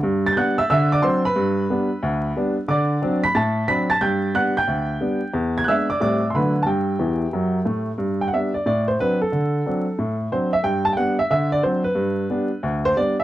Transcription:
X:1
M:4/4
L:1/16
Q:"Swing" 1/4=181
K:G
V:1 name="Upright piano"
z2 a' g' [ff']2 [ee']2 [ee']2 [dd']2 [cc']2 [Bb]2- | [Bb]16 | [dd']6 [bb']2 [aa']4 [bb']2 [aa']2 | [gg']4 [ff']2 [gg']8- [gg']2 |
z2 ^g' f' [ee']2 [dd']2 [dd']3 c' [Bb]3 a | [Gg]12- [Gg]2 z2 | z2 g f e2 d2 d2 c2 B2 A2- | A12 c2 e2 |
g2 a g f2 e2 e2 d2 c2 B2- | B8- B2 c2 d2 e2 |]
V:2 name="Upright piano" clef=bass
G,,4 [G,B,D]4 D,4 [F,CD]4 | G,,4 [G,B,D]4 D,,4 [G,B,D]4 | D,4 [F,CD]4 A,,4 [F,CD]4 | G,,4 [G,B,D]4 D,,4 [G,B,D]4 |
E,,4 [^G,B,D]4 [A,,=G,A,C]4 [D,F,A,D]4 | G,,4 [E,,E,]4 [F,,F,]4 [A,,A,]4 | G,,4 [G,B,D]4 A,,4 [F,CD]4 | D,4 [F,CD]4 A,,4 [F,CD]4 |
G,,4 [G,B,D]4 D,4 [F,CD]4 | G,,4 [G,B,D]4 D,,4 [G,B,D]4 |]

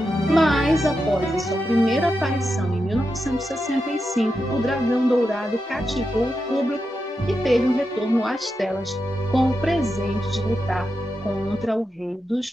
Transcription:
X:1
M:3/4
L:1/16
Q:1/4=124
K:G
V:1 name="Violin section"
g4 g4 f4 | g8- g2 z2 | =f12 | e12- |
e8 d4- | d8- d2 z2 | d12- | d12 |]
V:2 name="Violin section"
z2 e2 a2 g2 d2 e f | g8 z4 | D =F G B G F D F G B G F | C E G c G E C E G c G E |
B, D G B G D B, D G B G D | D F A c A F D F A c A F | B12- | B12 |]
V:3 name="Cello section"
z2 E2 A2 G2 D2 E F | G8 z4 | G,,4 z8 | G,,4 z8 |
G,,4 z8 | G,,4 z8 | G,,12- | G,,12 |]
V:4 name="Viola section"
G,4 E,4 F,4 | G,4 G,2 C2 B,2 A, A, | G12- | G12 |
G12 | F8- F2 z2 | G12- | G12 |]
V:5 name="Double bass section" clef=bass
E,,4 C,,4 D,,4 | G,,8- G,,2 z2 | G,,,4 z8 | G,,,4 z8 |
G,,,4 z8 | G,,,4 z8 | G,,,12- | G,,,12 |]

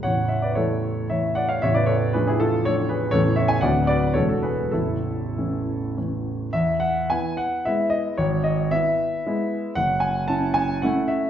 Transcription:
X:1
M:3/4
L:1/16
Q:1/4=112
K:A
V:1 name="Grand piano"
[cf]2 [ce] [Bd] [Ac]4 [ce]2 [df] [c=f] | [ce] [Bd] [Ac]2 [GB] [EG] [=FA]2 [Ac]2 [GB]2 | [Ac]2 [ce] [eg] [df]2 [Bd]2 [Ac] [FA] [GB]2 | [EA]8 z4 |
[K:E] e2 f2 g2 f2 e2 d2 | c2 d2 e8 | f2 g2 a2 g2 f2 e2 |]
V:2 name="Grand piano"
[A,,,,A,,,]4 [E,A,E]4 [E,A,E]4 | [A,,,,A,,,]4 [=F,A,D]4 [F,A,D]4 | [A,,,,A,,,E,A,C]4 [D,,,D,,F,B,D]4 [E,,,E,,F,G,D]4 | [A,,,,A,,,]4 [E,A,C]4 [E,A,C]4 |
[K:E] E,,4 [B,E]4 [G,B,E]4 | G,,,4 [B,E]4 [G,B,E]4 | F,,,4 [CE]4 [A,CE]4 |]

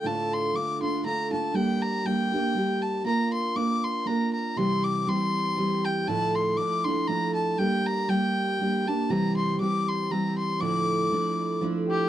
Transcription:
X:1
M:3/4
L:1/8
Q:"Swing" 1/4=119
K:Dm
V:1 name="Fiddle"
a c' d' c' b a | g b g3 a | b c' d' c' b b | c' d' c'3 g |
a c' d' c' b a | g b g3 a | b c' d' c' b c' | d'4 z G |]
V:2 name="Accordion"
z6 | z6 | z6 | z6 |
z6 | z6 | z6 | z4 z G |]
V:3 name="Steel-string acoustic guitar"
[D,,A,,D,A,DF]2 [D,A,DF] [D,A,DF] [D,A,DF] [D,A,DF] | [G,B,DG]2 [G,B,DG] [B,DG] [G,B,DG]2 | [B,DFB]2 [B,DFB]2 [B,DFB]2 | [C,E,G,CG]2 [E,G,CG]2 [E,G,CG]2 |
[D,,A,,F,A,DE]2 [F,A,DE] [F,A,DE] [F,A,DE]2 | [G,B,DG]2 [G,B,DG]2 [G,B,DG] [B,DG] | [C,E,G,CG]2 [E,G,CG]2 [E,G,CG]2 | [D,,A,,F,A,DE]2 [F,A,DE]2 [F,A,DE]2 |]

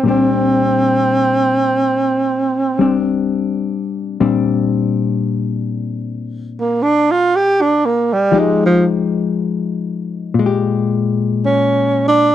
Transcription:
X:1
M:4/4
L:1/16
Q:"Swing" 1/4=58
K:Bb
V:1 name="Tenor saxophone"
C12 z4 | z8 z B, D F G D B, G, | _A, F, z8 z2 ^C2 D2 |]
V:2 name="Hollow-body jazz guitar"
[B,,G,CD]8- [B,,G,CD]2 [G,CD]6 | [B,,G,CD]16 | [F,_A,EG]8 [B,,A,G]8 |]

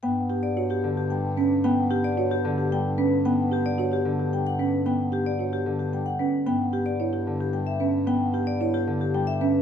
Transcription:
X:1
M:3/4
L:1/16
Q:1/4=112
K:Glyd
V:1 name="Vibraphone"
g z G d c G z G g z B z | g z G d c G z G g z B z | g z G d c G z G g f B z | g z G d c G z G g f B z |
g z G d c G z G g e B z | g z G d c G z G g e B z |]
V:2 name="Marimba"
z2 G z F G z4 C z | z2 G z F G z4 C z | z2 G z F G z4 C z | z2 G z F G z4 C z |
z2 G z E G z4 C z | z2 G z E G z4 C z |]
V:3 name="Harp" clef=bass
B,6 D,2 G,4 | B,6 D,2 G,4 | B,6 D,2 G,4 | B,6 D,2 G,4 |
B,6 D,2 G,4 | B,6 D,2 G,4 |]
V:4 name="Bass clarinet" clef=bass
G,,12- | G,,12- | G,,12- | G,,12 |
G,,12- | G,,12 |]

